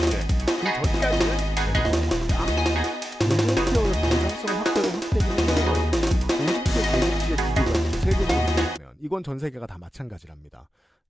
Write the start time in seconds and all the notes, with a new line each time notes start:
Already playing: D#2 B3 D#4 F#4 G#4 D#5
0.03 snare, ride
0.07 snare, ride
0.11 G#1, ride
0.21 ride
0.29 B1, kick, ride
0.40 ride
0.47 B3 D#4 F#4 G#4 D#5, snare, ride
0.57 B3 D#4 F#4 G#4 D#5, snare
0.66 B3 D#4 F#4 G#4
0.84 G#1 B3 D#4 F#4 G#4 D#5, kick, ride
0.94 snare
1.02 D#5, ride
1.12 D#5, snare
1.21 snare, ride
1.31 snare
1.39 ride
1.57 B3 D#4 F#4 G#4, ride
1.75 B3 D#4 F#4 G#4 D#5, kick, ride
1.85 D#2 D#5, snare
1.93 snare, ride
2.03 snare
2.11 D#1, snare, ride
2.21 snare
2.29 B3 D#4 F#4 G#4 D#5, kick, ride
2.40 snare
2.47 D#2, snare, ride
2.58 G#5, snare
2.66 G#5, snare, ride
2.76 B3 D#4 F#4 G#4
2.84 snare, ride
3.02 ride
3.12 ride
3.20 G#2, snare, ride
3.31 snare, ride
3.39 snare, ride
3.49 snare, ride
3.57 F#1 B3 D#4 F#4 G#4, snare, ride
3.67 snare, ride
3.75 B3 D#4 F#4 G#4 D#5, kick, ride
3.85 snare
3.93 D#2, ride
4.03 snare
4.11 snare, ride
4.21 snare
4.29 ride
4.47 B3 D#4 F#4 G#4, ride
4.66 B3 D#4 F#4 G#4, snare, ride
4.76 snare, ride
4.84 snare, ride
4.94 snare
5.02 snare, ride
5.12 kick
5.20 B3 D#4 F#4 G#4 D#5, kick, ride
5.30 snare
5.38 D#2, snare, ride
5.48 snare, ride
5.57 snare, ride
5.66 B3 D#4 F#4 G#4
5.75 snare, ride
5.93 G#1, snare, ride
6.03 snare, ride
6.07 snare, ride
6.11 B1, kick, ride
6.21 ride
6.29 B3 D#4 F#4 G#4 D#5, snare, ride
6.39 B3 D#4 F#4 G#4 D#5, snare
6.48 snare, ride
6.65 G#1 B3 D#4 F#4 G#4 D#5, kick, crash, ride
6.76 snare
6.84 D#5, ride
6.94 D#5, snare
7.02 snare, ride
7.12 snare
7.20 ride
7.38 B3 D#4 F#4 G#4, ride
7.56 B3 D#4 F#4 G#4 D#5, kick, ride
7.66 D#2, snare
7.75 snare, ride
7.85 snare
7.93 D#1, snare, ride
8.03 kick
8.11 B3 D#4 F#4 G#4 D#5, kick, ride
8.21 snare
8.29 D#2 F#5, snare, ride
8.48 snare, ride
8.57 B3 D#4 F#4 G#4, snare, ride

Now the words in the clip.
네. 그 전까지는 계속 뭐라고 합니다. 문재인 케어의 보장성 확대도 확대긴 했는데 고증세 고복지의 기조가 있죠. 세금으로 넘어오면 이건 전 세계가 다 마찬가지랍니다.